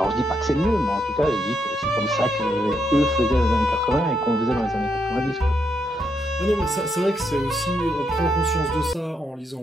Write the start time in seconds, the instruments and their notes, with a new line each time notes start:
0.04 upright bass D2, kamancheh A4, celesta A5
0.57 kamancheh C#5
0.63 upright bass D2, kamancheh B4, celesta B5
1.23 upright bass D3, kamancheh C#5, celesta C#6
1.83 upright bass A1, kamancheh D5, celesta D6
2.11 kamancheh C#5, celesta C#6
2.40 kamancheh B4, celesta B5
2.69 upright bass D2, kamancheh C#5, celesta C#6
2.77 celesta B5
2.84 celesta C#6
3.15 celesta C#6
3.31 upright bass D2, kamancheh B4, celesta B5
3.75 celesta B5
3.90 upright bass D3, kamancheh A4, celesta A5
3.98 kamancheh B4
4.04 kamancheh A4, celesta A5
4.49 upright bass A1, kamancheh G4, celesta G5
4.58 kamancheh A4
4.63 kamancheh G4, celesta G5
5.40 upright bass D2, kamancheh B4, celesta B5
6.00 upright bass D2, kamancheh C#5, celesta C#6
6.59 upright bass D3, kamancheh A4, celesta A5
7.20 upright bass A1, kamancheh B4, celesta B5
7.50 kamancheh C#5, celesta C#6
7.79 kamancheh B4, celesta B5
8.09 upright bass D2, kamancheh A4, celesta A5
8.18 kamancheh G4
8.23 kamancheh A4, celesta A5
8.69 upright bass D2, kamancheh B4, celesta B5